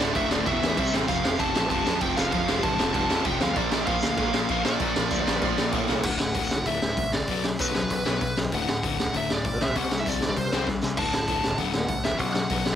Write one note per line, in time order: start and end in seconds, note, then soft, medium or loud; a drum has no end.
0.00 0.11 D1 medium
0.00 0.14 D2 medium
0.00 0.14 A2 medium
0.00 0.15 D3 loud
0.00 0.16 D5 loud
0.00 snare loud
0.15 0.27 F#1 medium
0.15 0.31 D2 medium
0.15 0.31 A2 medium
0.15 0.29 D3 loud
0.15 0.31 E5 medium
0.15 kick loud
0.15 crash medium
0.31 0.42 D#1 medium
0.31 0.46 D2 loud
0.31 0.46 A2 loud
0.31 0.45 D3 loud
0.31 0.46 D5 medium
0.31 snare loud
0.46 0.58 E1 medium
0.46 0.62 E2 medium
0.46 0.62 B2 loud
0.46 0.61 E3 loud
0.46 0.90 E5 loud
0.46 kick loud
0.46 crash medium
0.62 0.79 E2 medium
0.62 0.77 E2 medium
0.62 0.77 B2 medium
0.62 0.77 E3 loud
0.62 snare loud
0.77 0.89 C2 medium
0.77 0.93 C3 loud
0.77 0.92 G3 medium
0.77 0.92 C4 loud
0.77 kick loud
0.77 crash medium
0.93 1.05 A1 medium
0.93 1.08 C3 medium
0.93 1.08 G3 medium
0.93 1.09 C4 medium
0.93 snare loud
1.08 1.20 F1 medium
1.08 1.24 F2 loud
1.08 1.23 C3 loud
1.08 1.23 F3 loud
1.08 1.40 F5 loud
1.08 kick loud
1.08 crash medium
1.23 1.35 F1 medium
1.23 1.38 F2 medium
1.23 1.38 C3 medium
1.23 1.40 F3 medium
1.23 snare loud
1.39 1.51 F1 medium
1.39 1.54 F2 medium
1.39 1.53 C3 loud
1.39 1.53 F3 loud
1.39 1.68 A5 loud
1.39 kick loud
1.39 crash medium
1.54 1.67 A1 medium
1.54 1.69 F2 loud
1.54 1.70 C3 loud
1.54 1.71 F3 loud
1.54 snare loud
1.70 1.82 F1 medium
1.70 1.85 F2 medium
1.70 1.85 C3 medium
1.70 1.85 F3 medium
1.70 2.02 A5 loud
1.70 kick loud
1.70 crash medium
1.85 2.00 F2 medium
1.85 1.98 F2 medium
1.85 2.01 C3 loud
1.85 2.02 F3 loud
1.85 snare loud
2.01 2.13 F1 medium
2.01 2.16 F2 loud
2.01 2.16 C3 loud
2.01 2.16 F3 loud
2.01 2.16 G5 loud
2.01 kick loud
2.01 crash medium
2.16 2.28 F1 medium
2.16 2.32 F2 medium
2.16 2.33 C3 medium
2.16 2.34 F3 medium
2.16 2.31 F5 loud
2.16 snare loud
2.32 2.44 F1 medium
2.32 2.48 F2 loud
2.32 2.48 C3 loud
2.32 2.47 F3 loud
2.32 2.64 F5 loud
2.32 kick loud
2.32 crash medium
2.48 2.59 F1 loud
2.48 2.62 F2 medium
2.48 2.63 C3 medium
2.48 2.64 F3 loud
2.48 snare loud
2.63 2.75 A1 medium
2.63 2.78 F2 medium
2.63 2.78 C3 medium
2.63 2.78 F3 medium
2.63 2.92 A5 loud
2.63 kick loud
2.63 crash medium
2.78 2.91 F1 medium
2.78 2.92 F2 medium
2.78 2.93 C3 loud
2.78 2.95 F3 loud
2.78 snare loud
2.94 3.06 F1 medium
2.94 3.10 F2 medium
2.94 3.09 C3 medium
2.94 3.09 F3 loud
2.94 3.23 A5 loud
2.94 kick loud
2.94 crash medium
3.10 3.21 F2 medium
3.10 3.23 F2 medium
3.10 3.24 C3 loud
3.10 3.25 F3 loud
3.10 snare loud
3.24 3.37 F1 loud
3.24 3.40 F2 loud
3.24 3.39 C3 loud
3.24 3.40 F3 loud
3.24 3.42 G5 loud
3.24 kick loud
3.24 crash medium
3.40 3.53 D2 medium
3.40 3.55 F2 medium
3.40 3.55 C3 medium
3.40 3.56 F3 loud
3.40 3.57 F5 loud
3.40 snare loud
3.55 3.68 A#1 loud
3.55 3.73 A#2 loud
3.55 3.72 F3 loud
3.55 3.71 A#3 loud
3.55 3.86 D5 loud
3.55 kick loud
3.55 crash medium
3.71 3.83 A#1 loud
3.71 3.87 A#2 medium
3.71 3.88 F3 medium
3.71 3.88 A#3 loud
3.71 snare loud
3.87 3.98 A#1 medium
3.87 4.03 A#2 medium
3.87 4.02 F3 medium
3.87 4.02 A#3 loud
3.87 4.17 F5 loud
3.87 kick loud
3.87 crash medium
4.03 4.14 D2 medium
4.03 4.17 A#2 medium
4.03 4.18 F3 loud
4.03 4.19 A#3 loud
4.03 snare loud
4.17 4.29 A#1 medium
4.17 4.34 A#2 medium
4.17 4.33 F3 loud
4.17 4.32 A#3 loud
4.17 4.61 F5 loud
4.17 kick loud
4.17 crash medium
4.33 4.45 A#2 medium
4.33 4.48 A#2 medium
4.33 4.49 F3 medium
4.33 4.50 A#3 loud
4.33 snare loud
4.49 4.60 A#1 medium
4.49 4.65 A#2 loud
4.49 4.64 F3 medium
4.49 4.63 A#3 loud
4.49 kick loud
4.49 crash medium
4.65 4.76 A#1 medium
4.65 4.79 A#2 medium
4.65 4.80 F3 medium
4.65 4.80 A#3 loud
4.65 5.70 D5 medium
4.65 snare loud
4.80 4.92 A#1 medium
4.80 4.96 A#2 loud
4.80 4.96 F3 loud
4.80 4.95 A#3 loud
4.80 kick loud
4.80 crash medium
4.96 5.08 A#1 loud
4.96 5.10 A#2 medium
4.96 5.11 F3 medium
4.96 5.12 A#3 loud
4.96 snare loud
5.11 5.23 D2 medium
5.11 5.27 A#2 medium
5.11 5.26 F3 medium
5.11 5.26 A#3 loud
5.11 kick loud
5.11 crash medium
5.27 5.39 A#1 medium
5.27 5.41 A#2 medium
5.27 5.42 F3 loud
5.27 5.43 A#3 loud
5.27 snare loud
5.42 5.54 A#1 medium
5.42 5.57 A#2 medium
5.42 5.57 F3 medium
5.42 5.56 A#3 medium
5.42 kick loud
5.42 crash medium
5.57 5.71 A#2 medium
5.57 5.70 A#2 medium
5.57 5.72 F3 loud
5.57 5.73 A#3 loud
5.57 snare loud
5.72 5.85 A#1 medium
5.72 5.88 A#2 medium
5.72 5.87 F3 loud
5.72 5.87 A#3 loud
5.72 kick loud
5.72 crash medium
5.88 6.01 C2 medium
5.88 6.04 A#2 medium
5.88 6.03 F3 medium
5.88 6.03 A#3 medium
5.88 snare medium
6.03 6.17 D1 medium
6.03 6.18 D2 medium
6.03 6.19 A2 medium
6.03 6.20 D3 loud
6.03 6.18 F#5 loud
6.03 kick loud
6.03 crash loud
6.19 6.33 D1 medium
6.19 6.33 D2 medium
6.19 6.34 A2 medium
6.19 6.67 F#5 loud
6.19 snare loud
6.34 6.48 D1 medium
6.34 6.49 D2 medium
6.34 6.49 A2 medium
6.34 6.50 D3 loud
6.34 kick loud
6.34 open hi-hat medium
6.50 6.64 D1 medium
6.50 6.65 D2 medium
6.50 6.65 A2 medium
6.50 snare loud
6.58 kick medium
6.66 6.79 D1 medium
6.66 6.80 D2 medium
6.66 6.81 A2 medium
6.66 6.82 D3 medium
6.66 7.15 E5 loud
6.66 kick medium
6.66 open hi-hat medium
6.82 6.95 D1 medium
6.82 6.96 D2 medium
6.82 6.96 A2 medium
6.82 snare loud
6.97 7.10 C2 medium
6.97 7.12 D2 medium
6.97 7.12 A2 medium
6.97 kick loud
6.97 open hi-hat medium
7.13 7.27 A1 medium
7.13 7.28 D2 medium
7.13 7.28 A2 medium
7.13 7.42 D5 medium
7.13 snare loud
7.20 kick medium
7.28 7.54 B1 medium
7.28 7.43 B2 medium
7.28 7.43 F#3 loud
7.28 7.44 B3 loud
7.28 kick medium
7.28 open hi-hat medium
7.44 7.58 B2 medium
7.44 7.58 F#3 medium
7.44 snare loud
7.59 7.72 B1 medium
7.59 7.74 B2 medium
7.59 7.75 F#3 loud
7.59 7.75 B3 loud
7.59 7.92 B4 medium
7.59 kick loud
7.59 open hi-hat medium
7.75 7.89 B1 medium
7.75 7.89 B2 medium
7.75 7.89 F#3 medium
7.75 snare loud
7.83 kick medium
7.90 8.03 B1 medium
7.90 8.04 B2 medium
7.90 8.05 F#3 medium
7.90 8.35 B4 medium
7.90 kick loud
7.90 open hi-hat medium
8.05 8.20 B1 medium
8.05 8.20 B2 loud
8.05 8.21 F#3 loud
8.05 8.21 B3 loud
8.05 snare loud
8.21 8.34 B1 medium
8.21 8.35 B2 medium
8.21 8.36 F#3 medium
8.21 kick loud
8.21 open hi-hat medium
8.37 8.50 B1 medium
8.37 8.51 B2 medium
8.37 8.51 F#3 medium
8.37 snare loud
8.45 kick medium
8.52 8.65 D1 medium
8.52 8.67 D2 medium
8.52 8.67 A2 medium
8.52 8.68 D3 loud
8.52 8.68 F#5 loud
8.52 kick loud
8.52 open hi-hat medium
8.68 8.81 D1 medium
8.68 8.82 D2 medium
8.68 8.82 A2 medium
8.68 9.16 F#5 loud
8.68 snare loud
8.83 8.96 D1 medium
8.83 8.98 D2 medium
8.83 8.98 A2 loud
8.83 8.98 D3 loud
8.83 kick loud
8.83 open hi-hat medium
8.99 9.12 D1 medium
8.99 9.12 D2 medium
8.99 9.13 A2 medium
8.99 snare loud
9.06 kick medium
9.14 9.27 D1 medium
9.14 9.28 D2 medium
9.14 9.28 A2 loud
9.14 9.29 D3 loud
9.14 9.31 E5 medium
9.14 kick medium
9.14 open hi-hat medium
9.30 9.43 D1 medium
9.30 9.44 D2 medium
9.30 9.44 A2 medium
9.30 9.62 D5 medium
9.30 snare loud
9.44 9.58 C2 medium
9.44 9.59 D2 medium
9.44 9.59 A2 medium
9.44 kick loud
9.44 open hi-hat medium
9.61 9.73 B1 medium
9.61 9.74 D2 medium
9.61 9.75 A2 medium
9.61 9.77 E5 medium
9.61 snare loud
9.68 kick medium
9.76 10.01 C2 medium
9.76 9.90 C3 medium
9.76 9.91 G3 loud
9.76 9.91 C4 medium
9.76 10.00 F#5 loud
9.76 kick medium
9.76 open hi-hat medium
9.91 10.05 C3 medium
9.91 10.05 G3 medium
9.91 snare loud
10.00 10.07 E5 medium
10.06 10.19 C2 medium
10.06 10.21 C3 medium
10.06 10.21 G3 loud
10.06 10.22 C4 medium
10.06 10.28 D5 medium
10.06 kick loud
10.06 open hi-hat medium
10.22 10.35 C2 medium
10.22 10.35 C3 medium
10.22 10.35 G3 medium
10.22 snare loud
10.29 10.33 D5 medium
10.29 kick medium
10.37 10.49 C2 medium
10.37 10.51 C3 medium
10.37 10.51 G3 medium
10.37 10.66 C5 medium
10.37 kick loud
10.37 open hi-hat medium
10.52 10.65 C2 medium
10.52 10.67 C3 loud
10.52 10.66 G3 loud
10.52 10.67 C4 loud
10.52 snare loud
10.67 10.80 C2 medium
10.67 10.81 C3 medium
10.67 10.81 G3 medium
10.67 kick loud
10.67 snare medium
10.83 10.95 C2 medium
10.83 10.96 C3 medium
10.83 10.96 G3 medium
10.83 snare medium
10.97 11.10 D1 medium
10.97 11.12 D2 medium
10.97 11.12 A2 medium
10.97 11.13 D3 loud
10.97 11.13 A5 loud
10.97 kick loud
10.97 crash medium
11.13 11.26 D1 medium
11.13 11.27 D2 medium
11.13 11.27 A2 medium
11.13 11.61 A5 loud
11.13 snare loud
11.28 11.41 D1 medium
11.28 11.43 D2 medium
11.28 11.43 A2 loud
11.28 11.43 D3 medium
11.28 kick loud
11.28 open hi-hat medium
11.44 11.57 D1 medium
11.44 11.57 D2 medium
11.44 11.58 A2 medium
11.44 snare loud
11.51 kick medium
11.58 11.71 D1 medium
11.58 11.73 D2 medium
11.58 11.73 A2 medium
11.58 11.74 D3 loud
11.58 12.04 F#5 medium
11.58 kick medium
11.58 open hi-hat soft
11.74 11.87 D1 medium
11.74 11.88 D2 medium
11.74 11.88 A2 medium
11.74 snare loud
11.88 12.02 C2 medium
11.88 12.03 D2 medium
11.88 12.03 A2 medium
11.88 kick loud
11.88 open hi-hat medium
12.04 12.20 A1 medium
12.04 12.18 D2 medium
12.04 12.18 A2 medium
12.04 12.18 E5 medium
12.04 snare loud
12.12 kick medium
12.18 12.45 B1 medium
12.18 12.34 B2 medium
12.18 12.34 F#3 medium
12.18 12.35 B3 medium
12.18 12.32 F#5 loud
12.18 kick loud
12.18 open hi-hat medium
12.33 12.49 B2 medium
12.33 12.49 F#3 medium
12.33 12.74 F#5 loud
12.33 snare loud
12.50 12.63 B1 medium
12.50 12.64 B2 loud
12.50 12.64 F#3 medium
12.50 12.65 B3 loud
12.50 kick loud
12.50 open hi-hat medium
12.65 12.74 B1 medium
12.65 12.74 B2 medium
12.65 12.74 F#3 medium
12.65 snare loud